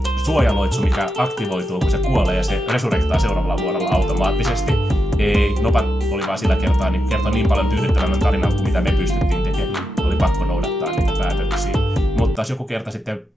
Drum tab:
HH |x-----x-----x-----o-----x-x-x-x-----x-x-x-o-----|x-----x-----x-----o-----x-----x-----x-x-x-------|x-----x-x-x-x-x-x-x-----x-----x-----x-----x-----|x-----x-----x-----o-----x-----x-----x-x-x-------|
CP |------------------------x-----------------------|------------------------x-----------------------|------------------------x-----------------------|------------------------x-----------------------|
SD |------------------------------------r-----------|------------------------------------------------|------------------------------------------------|------------------------------------------------|
BD |---------o-----------o--------------------------|o--------o--------------------o-----o-----------|---------o--------------------o-----o-----o-----|o--------o--------------------o-----o-----------|

HH |x-----x-----x-----o-----x-x-x-x-----x-x-x-o-----|x-----x-----x-----o-----x-----x-----x-x-x-------|x-----x-x-x-x-x-x-x-----x-----x-----x-----x-----|
CP |------------------------x-----------------------|------------------------x-----------------------|------------------------x-----------------------|
SD |------------------------------------r-----------|------------------------------------------------|------------------------------------------------|
BD |---------o-----------o--------o-----o-----o-----|o--------o--------------------o-----o-----------|---------o--------------------o-----o-----o-----|